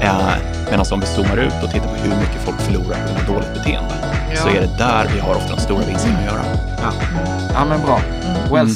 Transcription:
Already playing: E1 E3 E4 G#4 B4 D5 E5 F#5 F#6
0.06 closed hi-hat, open hi-hat, high conga
0.19 E1 E3 E4 G#4 B4 D5 E5, closed hi-hat, tambourine
0.30 kick, snare, clap, closed hi-hat, tambourine
0.43 tambourine
0.53 closed hi-hat, open hi-hat
0.66 E1 E3 E4 G#4 B4 D5 E5, snare, closed hi-hat, tambourine, high conga
0.77 kick, closed hi-hat, tambourine
0.91 tambourine
1.02 E1 E3 E4 G#4 B4 D5 E5, closed hi-hat, open hi-hat
1.15 closed hi-hat, tambourine
1.25 kick, snare, clap, closed hi-hat, tambourine
1.38 E2 E3 E4 G#4 B4 D5 G#5, tambourine, high conga
1.50 closed hi-hat, open hi-hat
1.62 closed hi-hat, tambourine
1.74 A1 A2 C#4 E4 A4 C#5 E5, kick, closed hi-hat, tambourine
1.86 snare, tambourine
1.97 open hi-hat, high conga
2.11 A1 A2 C#4 E4 A4 C#5 E5, closed hi-hat, tambourine
2.22 kick, snare, clap, closed hi-hat, tambourine
2.34 tambourine
2.46 closed hi-hat, open hi-hat
2.59 A1 A2 C#4 E4 A4 C#5 E5, snare, closed hi-hat, tambourine, high conga
2.70 kick, closed hi-hat, tambourine
2.83 snare, tambourine
2.94 A1 A2 C#4 E4 A4 C#5 E5, clap, closed hi-hat, open hi-hat
3.07 snare, closed hi-hat, tambourine
3.17 kick, snare, clap, closed hi-hat, tambourine
3.31 A1 A2 C#4 E4 A4 C#5 A5, tambourine, high conga
3.42 closed hi-hat, open hi-hat
3.54 open hi-hat, tambourine
3.65 F#1 F#3 E4 F#4 A4 C#5 E5 F#5 F#6, kick, closed hi-hat, tambourine
3.79 tambourine
3.90 closed hi-hat, open hi-hat, high conga
4.03 F#1 F#3 E4 F#4 A4 C#5 E5, closed hi-hat, tambourine
4.13 kick, snare, clap, closed hi-hat, tambourine
4.27 tambourine
4.38 closed hi-hat, open hi-hat
4.50 F#1 F#3 E4 F#4 A4 C#5 E5, snare, closed hi-hat, tambourine, high conga
4.62 kick, closed hi-hat, tambourine
4.75 tambourine
4.85 F#1 F#3 E4 F#4 A4 C#5 E5, closed hi-hat, open hi-hat
4.98 closed hi-hat, tambourine
5.09 kick, snare, clap, closed hi-hat, tambourine
5.22 F#1 F#3 E4 F#4 A4 C#5 G#5, tambourine, high conga
5.34 closed hi-hat, open hi-hat
5.47 closed hi-hat, tambourine
5.58 F#1 F#3 E4 F#4 A4 C#5 E5, kick, closed hi-hat, tambourine
5.71 snare, tambourine
5.82 open hi-hat, high conga
5.95 F#1 F#3 E4 F#4 A4 C#5 E5, closed hi-hat, tambourine
6.05 kick, snare, clap, closed hi-hat, tambourine
6.19 tambourine
6.29 closed hi-hat, open hi-hat
6.42 F#1 F#3 E4 F#4 A4 C#5 E5, snare, closed hi-hat, tambourine, high conga
6.54 kick, closed hi-hat, tambourine
6.66 snare, tambourine
6.78 F#1 F#3 E4 F#4 A4 C#5 E5, closed hi-hat, open hi-hat
6.91 snare, closed hi-hat, tambourine
7.01 kick, snare, clap, closed hi-hat, tambourine
7.15 F#2 F#3 E4 F#4 A4 C#5 G#5, tambourine, high conga
7.26 closed hi-hat, open hi-hat
7.39 open hi-hat, tambourine
7.49 E1 E3 E4 G#4 B4 D5 E5, kick, closed hi-hat, tambourine
7.63 tambourine
7.74 closed hi-hat, open hi-hat, high conga
7.86 E1 E3 E4 G#4 B4 D5 E5, closed hi-hat, tambourine
7.97 kick, snare, clap, closed hi-hat, tambourine
8.11 tambourine
8.22 closed hi-hat, open hi-hat
8.34 E1 E3 E4 G#4 B4 D5 E5, snare, closed hi-hat, tambourine, high conga
8.46 kick, closed hi-hat, tambourine

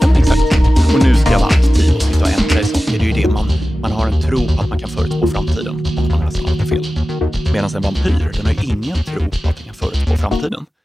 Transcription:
Already playing: D#4 A#4 A#5
0.02 C#2, kick, closed hi-hat, shaker, shekere
0.15 D#2, closed hi-hat, mid tom, shekere
0.27 D#1 D#2, open hi-hat, high conga, shaker
0.39 D#1, closed hi-hat, shekere
0.51 D#1 D#2, kick, snare, clap, closed hi-hat, high conga, shaker, shekere
0.64 G#2, closed hi-hat, shekere
0.76 D#2, snare, open hi-hat, high conga, shaker
0.89 snare, closed hi-hat, shekere
1.00 D#2, kick, closed hi-hat, shaker, shekere
1.13 D#3, snare, closed hi-hat, high conga, shekere, shaker
1.26 D#1 D#2 A#3 D#4 F4, snare, mid tom, open hi-hat
1.38 D#1, closed hi-hat, high conga, shekere, shaker
1.50 D#2, kick, snare, clap, closed hi-hat, shekere, shaker
1.63 snare, closed hi-hat, high conga, shekere
1.75 D#2, snare, open hi-hat, shaker
1.88 D#2, closed hi-hat, mid tom, high conga, shekere
2.00 C#2, snare, closed hi-hat, shekere, shaker
2.13 D#2, closed hi-hat, shekere
2.25 D#2, snare, open hi-hat, high conga, shaker
2.38 D#1, snare, closed hi-hat, shekere
2.50 D#2, snare, clap, closed hi-hat, high conga, shekere, shaker
2.63 G#2, snare, closed hi-hat, shekere
2.74 D#2, open hi-hat, high conga, shaker
2.87 snare, closed hi-hat, mid tom, shekere
2.99 D#2 D#3 A#3 F#4, crash, impact, shekere
3.11 D#3, shekere
3.24 D#2 A#3 D#4 F#4
3.37 D#1, shekere
3.49 D#2, shekere
3.62 shekere
3.87 D#2, shekere
3.99 C#2, shekere
4.11 D#2, shekere
4.23 D#2
4.36 D#1, shekere
4.48 D#2, shekere
4.61 G#2, shekere
4.73 D#2
4.85 shekere
4.97 D#2, shekere
5.10 D#3, shekere
5.23 D#2 A#3 D#4 F4
5.34 D#1, shekere
5.47 D#2, shekere
5.61 shekere
5.85 D#2, shekere
5.96 C#2, shekere
6.10 D#2, shekere
6.22 D#2
6.35 D#1, shekere
6.47 D#2, shekere
6.59 G#2, shekere
6.71 D#2 A#3 D#4 F#4
6.83 shekere
6.96 D#2, shekere
7.09 D#3, shekere
7.21 D#2 A#3 D#4 F#4
7.33 D#1, shekere
7.45 D#2, shekere
7.58 shekere
7.83 D#2, shekere
7.95 C#2, shekere
8.08 D#2, shekere
8.20 D#2
8.33 D#1, shekere
8.45 D#2, shekere
8.57 G#2, shekere
8.70 D#2
8.83 shekere
8.94 D#2, shekere
9.07 D#3, shekere
9.19 D#2
9.32 D#1, shekere
9.44 D#2, shekere
9.56 shekere
9.82 D#2, shekere
9.94 C#2, shekere
10.06 D#2, shekere
10.31 D#1 A#3 D#4 F#4, shekere

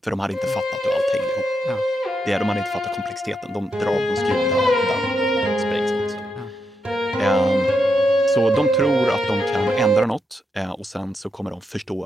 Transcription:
0.34 C5
0.91 C#5
1.13 C#5
1.20 C5
1.77 C5
2.06 F4
3.73 G#3 G#4
4.17 A#3
4.31 C4 C5
4.53 C4
4.58 A#3 A#4
4.96 C#4
5.03 C4
5.17 A#4
5.36 A#3
5.43 G#3 G#4
5.99 G#3
6.85 A#3 A#4
7.13 C4 C5
7.68 C#4 C#5
8.54 C4 C5
8.81 A#3 A#4
9.23 A#3
9.40 G#4
9.60 A#3
9.67 C4 C5

